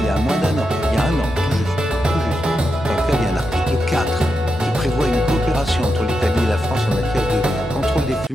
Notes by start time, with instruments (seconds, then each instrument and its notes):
Already playing: fingered electric bass C#2, nylon-string guitar F#3 A3 E4 G#4, cavaquinho F#4 A4 C#5 E5
0.04 pandeiro
0.16 cavaquinho F#4 A4 C#5 E5, pandeiro
0.28 fingered electric bass F#3, nylon-string guitar A3 E4 G#4, cavaquinho F#4 A4 C#5 E5, pandeiro
0.43 fingered electric bass F#2, nylon-string guitar C#3, pandeiro
0.56 cavaquinho A4 C#5 E5, pandeiro
0.69 nylon-string guitar A3 E4 G#4, cavaquinho F#4 A4 C#5 E5, pandeiro
0.82 fingered electric bass C#2, cavaquinho A4 C#5 E5, pandeiro
0.97 fingered electric bass B1, nylon-string guitar B3 D4 A4 C#5, cavaquinho D4 A4 B4 D5, pandeiro
1.10 cavaquinho A4 B4 D5, pandeiro
1.23 pandeiro
1.36 fingered electric bass F#2, cavaquinho D4 A4 B4 D5, nylon-string guitar D4 A4 C#5, pandeiro
1.51 fingered electric bass F#2, nylon-string guitar F#3, pandeiro
1.65 cavaquinho A4 B4 D5, pandeiro
1.77 cavaquinho D4 A4 B4 D5, nylon-string guitar D4 A4 C#5, pandeiro
1.90 fingered electric bass B1, cavaquinho A4 B4 D5, pandeiro
2.04 fingered electric bass E2, nylon-string guitar E3 F4 G#4 D5, cavaquinho D4 G#4 B4 E5, pandeiro
2.19 pandeiro
2.31 cavaquinho D4 G#4 B4 E5, pandeiro
2.43 fingered electric bass E3, cavaquinho D4 G#4 B4 E5, nylon-string guitar F4 G#4 D5, pandeiro
2.58 fingered electric bass E2, nylon-string guitar B2, pandeiro
2.72 cavaquinho G#4 B4 E5, pandeiro
2.85 cavaquinho D4 G#4 B4 E5, nylon-string guitar F4 G#4 D5, pandeiro
2.98 fingered electric bass B1, cavaquinho G#4 B4 E5, pandeiro
3.12 fingered electric bass A1, nylon-string guitar A3 C#4 F#4 B4, cavaquinho F#4 A4 C#5 F#5, pandeiro
3.27 cavaquinho A4 C#5 F#5, pandeiro
3.39 pandeiro
3.51 fingered electric bass E2, nylon-string guitar C#4 F#4 B4, cavaquinho F#4 A4 C#5 F#5, pandeiro
3.66 fingered electric bass E2, nylon-string guitar E3, pandeiro
3.80 cavaquinho A4 C#5 F#5, pandeiro
3.92 nylon-string guitar C#4 F#4 B4, cavaquinho F#4 A4 C#5 F#5, pandeiro
4.06 fingered electric bass E2, cavaquinho A4 C#5 F#5, pandeiro
4.19 fingered electric bass E2, nylon-string guitar A3 C#4 F#4 B4, cavaquinho F#4 A4 C#5 F#5, pandeiro
4.36 pandeiro
4.46 cavaquinho F#4 A4 C#5 F#5, pandeiro
4.58 fingered electric bass A2, nylon-string guitar C#4 F#4 B4, cavaquinho F#4 A4 C#5 F#5, pandeiro
4.74 fingered electric bass A1, nylon-string guitar E3, pandeiro
4.88 cavaquinho A4 C#5 F#5, pandeiro
5.00 nylon-string guitar C#4 F#4 B4, cavaquinho F#4 A4 C#5 F#5, pandeiro
5.13 fingered electric bass A1, cavaquinho A4 C#5 F#5, pandeiro
5.27 fingered electric bass A1, nylon-string guitar A3 C#4 F#4 B4, cavaquinho F#4 A4 C#5 F#5, pandeiro
5.42 cavaquinho A4 C#5 F#5, pandeiro
5.55 pandeiro
5.66 fingered electric bass E2, nylon-string guitar C#4 F#4 B4, cavaquinho F#4 A4 C#5 F#5, pandeiro
5.81 fingered electric bass E2, nylon-string guitar E3, pandeiro
5.96 cavaquinho A4 C#5 F#5, pandeiro
6.08 nylon-string guitar C#4 F#4 B4, cavaquinho F#4 A4 C#5 F#5, pandeiro
6.21 fingered electric bass E2, cavaquinho A4 C#5 F#5, pandeiro
6.35 fingered electric bass E2, nylon-string guitar A3 C#4 F#4 B4, cavaquinho F#4 A4 C#5 F#5, pandeiro
6.51 pandeiro
6.63 cavaquinho F#4 A4 C#5 F#5, pandeiro
6.75 fingered electric bass A2, nylon-string guitar C#4 F#4 B4, cavaquinho F#4 A4 C#5 F#5, pandeiro
6.89 fingered electric bass A1, nylon-string guitar E3, pandeiro
7.03 cavaquinho A4 C#5 F#5, pandeiro
7.15 nylon-string guitar C#4 F#4 B4, cavaquinho F#4 A4 C#5 F#5, pandeiro
7.28 fingered electric bass A1, cavaquinho A4 C#5 F#5, pandeiro
7.43 fingered electric bass F#1, nylon-string guitar F#3 C#4 E4 A4, cavaquinho F#4 A4 C#5 E5, pandeiro
7.57 cavaquinho A4 C#5 E5, pandeiro
7.70 muted cavaquinho stroke, pandeiro
7.82 fingered electric bass C#2, nylon-string guitar C#4 E4 A4, cavaquinho A4 C#5 E5, pandeiro
7.97 fingered electric bass F#1, nylon-string guitar C#3, muted cavaquinho stroke, pandeiro
8.12 cavaquinho A4 C#5 E5, pandeiro
8.24 nylon-string guitar C#4, cavaquinho F#4, pandeiro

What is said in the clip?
y a moins d'un an, il y a un an, tout juste, tout juste, dans lequel il y a un article 4 qui prévoit une coopération entre l'Italie et la France en matière de contrôle des flux